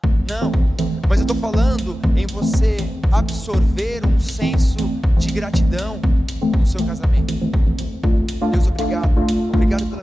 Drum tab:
HH |-x-x-x-x|-x-x-x-x|-x-x-x-x|-x-x-x-x|
BD |o-o-o-o-|o-o-o-o-|o-o-o-o-|o-o-o-o-|

HH |-x-x-x-x|
BD |o-o-o-o-|